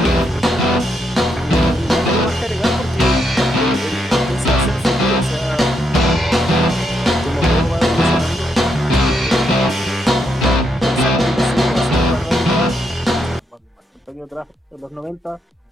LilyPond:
<<
  \new Staff \with { instrumentName = "Overdriven electric guitar" } { \time 4/4 \key e \minor \tempo 4 = 162 <e g b e'>8 r4 <e g b e'>8 r2 | <e g b e'>8 r4 <e g b e'>8 r2 | <c g c' e'>8 r4 <c g c' e'>8 r2 | <c g c' e'>8 r4 <c g c' e'>8 r2 |
<e g b e'>8 r4 <e g b e'>8 r2 | <e g b e'>8 r4 <e g b e'>8 r2 | <c g c' e'>8 r4 <c g c' e'>8 r2 | <c g c' e'>8 r4 <c g c' e'>8 r2 |
<e g b e'>8 r4 <e g b e'>8 r2 | }
  \new Staff \with { instrumentName = "Fingered electric bass" } { \clef bass \time 4/4 \key e \minor e,,8 e,,8 e,,8 e,,8 b,,8 b,,8 e,,8 e,,8 | e,,8 e,,8 e,,8 e,,8 e,,8 e,,8 e,,8 e,,8 | c,8 c,8 c,8 c,8 g,8 g,8 c,8 c,8 | c,8 c,8 c,8 c,8 c,8 c,8 c,8 d,8 |
e,,8 e,,8 e,,8 e,,8 b,,8 b,,8 e,,8 e,,8 | e,,8 e,,8 e,,8 e,,8 e,,8 e,,8 e,,8 d,8 | c,8 c,8 c,8 c,8 g,8 g,8 c,8 c,8 | c,8 c,8 c,8 c,8 c,8 c,8 c,8 c,8 |
e,,4 e,,8 b,,8 b,,8 e,,8 e,,4 | }
  \new DrumStaff \with { instrumentName = "Drums" } \drummode { \time 4/4 <hho bd>4 <hho sn>4 hho4 <hho sn>4 | <hho bd>4 <hho sn>4 hho4 <hho sn>4 | <cymc bd>4 <hho sn>4 hho4 <hho sn>4 | <hho bd>4 <hho sn>4 hho4 <hho sn>4 |
<cymc bd>4 <hho sn>4 hho4 <hho sn>4 | <hho bd>4 <hho sn>4 hho4 <hho sn>4 | <cymc bd>4 <hho sn>4 hho4 <hho sn>4 | <bd sn>4 sn4 sn8 sn8 sn8 sn8 |
<hho bd>4 <hho sn>4 hho4 <hho sn>4 | }
>>